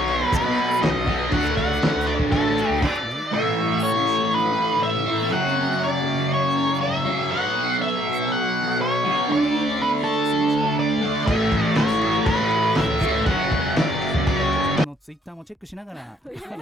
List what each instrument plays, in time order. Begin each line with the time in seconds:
Already playing: picked electric bass B1, distorted electric guitar B2 F#3 B3, lead electric guitar C#5
0.08 crash
0.32 picked electric bass B2, lead electric guitar B4, kick, crash
0.45 picked electric bass B2
0.58 crash
0.82 picked electric bass B1, lead electric guitar D#5, snare, crash
0.96 picked electric bass B1
1.07 distorted electric guitar F#3 B3, kick, crash
1.11 distorted electric guitar B2
1.31 picked electric bass D2, distorted electric guitar D3 A3, lead electric guitar F#5, kick, crash
1.35 distorted electric guitar D4
1.57 picked electric bass C#2, lead electric guitar F#5, kick, crash
1.82 snare, crash
1.96 picked electric bass D2
2.06 lead electric guitar D5, crash
2.20 picked electric bass A1, kick
2.32 lead electric guitar A4, kick, crash
2.58 crash
2.69 picked electric bass D2
2.82 lead electric guitar D5, kick, crash
3.32 distorted electric guitar A2 E3 A3, lead electric guitar E5
3.83 lead electric guitar C#5
4.34 lead electric guitar B4
4.83 lead electric guitar E5
5.06 distorted electric guitar A2 E3 A3
5.30 distorted electric guitar F#2 C#3, lead electric guitar F#5
5.34 distorted electric guitar F#3
5.84 lead electric guitar D5
6.34 lead electric guitar C#5
6.81 lead electric guitar E5
7.05 distorted electric guitar F#2 C#3 F#3
7.30 distorted electric guitar B2 F#3 B3, lead electric guitar F#5
7.82 lead electric guitar E5
8.32 lead electric guitar F#5
8.81 lead electric guitar C#5
9.05 distorted electric guitar B2 F#3 B3
9.28 distorted electric guitar D3 A3
9.32 distorted electric guitar D4, lead electric guitar D5
9.82 lead electric guitar B4
10.04 lead electric guitar A4
10.80 lead electric guitar D5
11.01 distorted electric guitar D3 A3 D4
11.26 picked electric bass A1, distorted electric guitar A2 E3 A3, lead electric guitar E5, kick, crash
11.52 picked electric bass A1, kick, crash
11.75 picked electric bass A1, lead electric guitar C#5, snare, crash
12.01 crash
12.25 picked electric bass A2, lead electric guitar B4, kick, crash
12.39 picked electric bass A2
12.50 crash
12.75 picked electric bass A1, lead electric guitar E5, snare, crash
12.88 picked electric bass C#2
13.00 distorted electric guitar A2 E3 A3, kick, crash
13.26 picked electric bass F#1, distorted electric guitar F#2 C#3 F#3, lead electric guitar F#5, kick, crash
13.51 picked electric bass E1, kick, crash
13.76 lead electric guitar D5, snare, crash
13.90 picked electric bass F#1
14.02 crash
14.14 picked electric bass C#2, kick
14.27 lead electric guitar D5, kick, crash
14.39 lead electric guitar C#5
14.53 crash
14.64 picked electric bass F#1
14.77 lead electric guitar E5, snare, crash